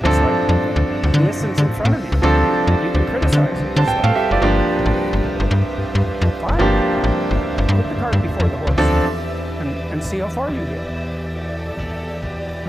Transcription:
0.04 D2 F3 C4 D4 A4
0.49 F2
0.76 D2
1.03 D2
1.14 D3
1.41 D3
1.58 D3
1.69 A2
1.85 A2
2.12 C#2
2.22 D2 F3 C4 D4 A4
2.67 F2
2.95 D2
3.22 D2
3.33 D3
3.60 D3
3.76 D3 C5 A5
3.87 A2 G5
4.03 A2 A4 F5
4.15 G4 E5
4.31 F#1 F4 D5
4.41 G1 F3 A#3 D4 G4
4.86 A1
5.13 G1
5.40 G1
5.51 G2
5.78 G2
5.95 G2
6.05 F2
6.22 F2
6.49 F#1
6.59 G1 F3 A#3 D4 G4
7.04 A1
7.31 G1
7.58 G1
7.69 G2
7.96 G2
8.13 G2
8.24 F2
8.40 F2
8.67 C#2
8.78 D2 F3 C4 D4 A4

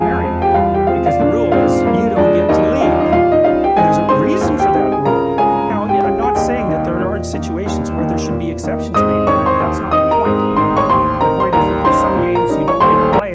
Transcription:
Already playing: F2 G#3 G#4 F5 G#5
0.23 F3 G#3 C4
0.42 G4 G5
0.54 C2 F4 F5
0.75 G4 G5
0.87 F3 G#3 C4 F4 F5
1.06 F4 D5 F5
1.20 A#2 D4
1.52 G#2 C4 F4 D5 F5
1.85 G2 A#3
2.16 F2 G#3 D4 D5
2.49 D#2 G3 D#4 A#4 D#5
2.81 G3 C#4 D#4 F4 F5
3.00 D#4 D#5
3.13 A#2 F4 F5
3.32 D#4 D#5
3.44 G3 C#4 D#4 F4 F5
3.64 G4 G5
3.77 G#2 C4 G#4 D#5 G#5
4.09 G#3 C4 D#4 C5 C6
4.41 D#2
4.60 G4 G5
4.74 G#3 C4 D#4
4.92 G#4 G#5
5.05 C#3 F4 A#4 A#5
5.38 G#3 C#4 F4 G#4 G#5
5.70 G#2
5.89 G4 G5
6.03 G#3 C#4 F4
6.22 G#4 G#5
6.35 D#2 G3 G4 D#5 G5
6.68 D#3 A#3 D#4
7.00 A#2
7.33 D#3 A#3 D#4
7.66 D#2 G3
7.98 D#3 A#3 D#4
8.30 A#2
8.63 D#3 A#3 D#4
8.94 G#2 C4 D#5 D#6
9.27 D#3 C4 D#4 C#5 C#6
9.46 C5 C6
9.60 D#2
9.91 D#3 C4 D#4 D#5 D#6
10.11 A#4 A#5
10.25 G#2 C4
10.57 D#3 C4 D#4 C5 C6
10.77 C#5 C#6
10.90 D#2 C5 C6
11.21 D#3 C4 D#4 A#4 A#5
11.40 C5 C6
11.53 D#2 G3 A#4 A#5
11.85 G3 C#4 D#4 C5 C6
12.16 A#2
12.35 A#4 A#5
12.49 G3 C#4 D#4
12.68 C#5 C#6
12.80 D#1 D#2 C5 C6
13.13 A#1 A#4 A#5

